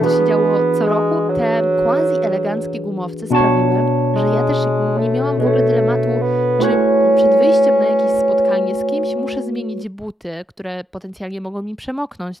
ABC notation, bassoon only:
X:1
M:4/4
L:1/8
Q:"Swing 16ths" 1/4=73
K:Bdor
V:1 name="Bassoon"
B,2 G, F,4 z | z2 G,2 A, A,2 B, | C6- C z |]